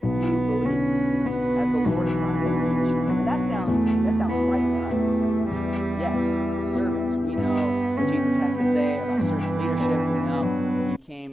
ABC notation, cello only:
X:1
M:3/4
L:1/8
Q:1/4=98
K:Bm
V:1 name="Cello"
B,2 C2 B,2 | E,4 F,2 | A,2 B,2 A,2 | G,4- G, z |
B,2 C2 B,2 | E,4 F,2 |]